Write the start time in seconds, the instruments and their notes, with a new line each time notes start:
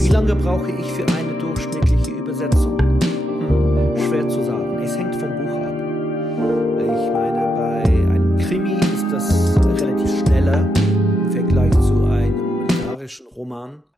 Already playing: fingered electric bass C2, ambient pad C3 A#3 C4 D5, tine electric piano A#3 D4 D#4 G4
0.11 kick, closed hi-hat
1.08 snare, closed hi-hat
1.56 muted fingered electric bass stroke, closed hi-hat
1.72 closed hi-hat
1.83 fingered electric bass A#1, kick
1.89 closed hi-hat
2.04 closed hi-hat
2.51 tine electric piano A#3 D4 D#4, muted fingered electric bass stroke, kick, closed hi-hat
2.56 tine electric piano G4
2.79 fingered electric bass C2, cross-stick
3.01 snare, closed hi-hat
3.28 tine electric piano D4 G4
3.50 fingered electric bass D2, tine electric piano F4 A#4
3.77 tine electric piano G4 D5
3.97 ambient pad D#3 F4 G4, tine electric piano A#3 D4 F4
4.01 tine electric piano G4
6.38 tine electric piano A#3 D4 F4
6.43 tine electric piano A4
6.49 tine electric piano A#4
6.89 tine electric piano F5
7.15 tine electric piano G5
7.37 tine electric piano G5
7.84 fingered electric bass F2, ambient pad F3 G#3 D#4 G4, tine electric piano G#3 C4 D#4, kick, closed hi-hat
7.88 tine electric piano F#4
7.95 tine electric piano G4
8.82 snare, closed hi-hat
9.29 fingered electric bass F2, tine electric piano G#3 C4 D#4, closed hi-hat
9.33 tine electric piano G#4
9.47 closed hi-hat
9.55 fingered electric bass F3, tine electric piano G#3 C4 D#4, kick
9.60 tine electric piano G4, closed hi-hat
9.79 closed hi-hat
10.05 muted fingered electric bass stroke
10.26 fingered electric bass F2, kick, closed hi-hat
10.54 cross-stick
10.75 fingered electric bass G#2, snare, closed hi-hat
11.50 fingered electric bass F1
11.71 fingered electric bass G1, ambient pad G3 F4 B4, tine electric piano B3 D4 F4, kick, closed hi-hat
11.75 tine electric piano G4
12.69 snare, closed hi-hat